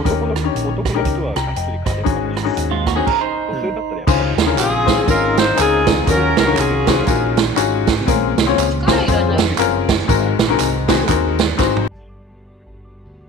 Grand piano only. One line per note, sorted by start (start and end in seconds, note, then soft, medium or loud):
0.05 0.81 D#3 medium
0.05 0.28 C#4 medium
0.05 0.28 D#4 medium
0.05 0.28 G4 medium
0.05 0.29 A#4 medium
0.43 0.70 C#4 medium
0.43 0.70 D#4 medium
0.43 0.71 G4 medium
0.43 0.71 C#5 medium
0.94 1.13 C#4 medium
0.94 1.13 D#4 medium
0.94 1.14 G4 medium
0.94 1.14 A#4 medium
1.36 1.55 G5 soft
1.36 1.55 A#5 medium
1.56 1.83 D#5 soft
1.56 1.85 G5 medium
1.85 2.34 C5 soft
1.85 2.33 D#5 medium
2.03 2.82 G#2 medium
2.03 2.28 C#4 medium
2.03 2.28 D#4 medium
2.03 2.28 F#4 medium
2.03 2.28 G#4 medium
2.43 2.70 C#4 medium
2.43 2.71 D#4 medium
2.43 2.71 F#4 medium
2.43 2.71 G#4 medium
2.95 3.06 C#4 medium
2.95 3.06 D#4 medium
2.95 3.07 F#4 medium
2.95 3.07 G#4 medium
4.07 4.84 C#3 medium
4.07 4.30 C#4 medium
4.07 4.30 D#4 medium
4.07 4.30 F4 medium
4.07 4.30 G#4 medium
4.07 4.31 C5 loud
4.45 4.64 C#4 medium
4.45 4.65 D#4 medium
4.45 4.65 F4 medium
4.45 4.65 G#4 medium
4.45 4.65 A#4 medium
4.85 4.97 C#4 medium
4.85 4.97 D#4 medium
4.85 4.97 F4 medium
4.85 4.97 G#4 medium
4.85 4.97 C5 medium
5.06 5.37 C#4 medium
5.06 5.37 D#4 medium
5.06 5.37 F4 medium
5.06 5.38 G#4 medium
5.06 5.38 A#4 medium
5.56 5.87 C#4 medium
5.56 5.87 D#4 medium
5.56 5.87 F4 medium
5.56 5.87 G#4 medium
5.56 5.88 A#4 medium
6.06 6.83 D#3 medium
6.06 6.30 C#4 medium
6.06 6.30 D#4 medium
6.06 6.30 F4 medium
6.06 6.30 F#4 medium
6.06 6.30 A#4 medium
6.46 6.65 C#4 medium
6.46 6.65 D#4 medium
6.46 6.65 F4 medium
6.46 6.65 F#4 medium
6.46 6.66 A#4 medium
6.86 6.97 C#4 medium
6.86 6.98 D#4 medium
6.86 6.98 F4 medium
6.86 6.98 F#4 medium
6.86 6.98 C5 medium
7.06 7.37 C#4 medium
7.06 7.37 D#4 medium
7.06 7.38 F4 medium
7.06 7.38 F#4 medium
7.06 7.38 A#4 medium
7.56 7.87 C#4 medium
7.56 7.87 D#4 medium
7.56 7.87 F4 medium
7.56 7.87 F#4 medium
7.56 7.88 G#4 medium
8.06 8.84 A#2 medium
8.06 8.30 C4 medium
8.06 8.30 C#4 medium
8.06 8.31 F4 medium
8.06 8.31 G#4 medium
8.06 8.31 A#4 loud
8.46 8.65 C4 medium
8.46 8.65 C#4 medium
8.46 8.65 F4 medium
8.46 8.65 G#4 medium
8.46 8.66 C#5 loud
8.87 8.98 C4 medium
8.87 8.98 C#4 medium
8.87 8.98 F4 medium
8.87 8.98 G#4 medium
8.87 8.99 C5 loud
9.08 9.38 C4 medium
9.08 9.38 C#4 medium
9.08 9.38 F4 medium
9.08 9.39 G#4 medium
9.08 9.39 C5 medium
9.57 9.88 C4 medium
9.57 9.88 C#4 medium
9.57 9.88 F4 medium
9.57 9.89 G#4 medium
9.57 9.89 A#4 loud
10.08 10.85 G#2 medium
10.08 10.31 C4 medium
10.08 10.31 D#4 medium
10.08 10.31 F#4 medium
10.08 10.31 G#4 medium
10.08 10.32 A#4 loud
10.49 10.66 C4 medium
10.49 10.67 D#4 medium
10.49 10.67 F#4 medium
10.49 10.67 G#4 medium
10.49 10.67 A#4 loud
10.88 10.99 C4 medium
10.88 10.99 D#4 medium
10.88 10.99 F#4 medium
10.88 10.99 G#4 medium
10.88 11.00 C5 medium
11.07 11.38 C4 medium
11.07 11.38 D#4 medium
11.07 11.39 F#4 medium
11.07 11.39 G#4 medium
11.07 11.40 A#4 medium
11.57 11.88 C4 medium
11.57 11.88 D#4 medium
11.57 11.88 F#4 medium
11.57 11.88 G#4 medium
11.57 11.88 C5 medium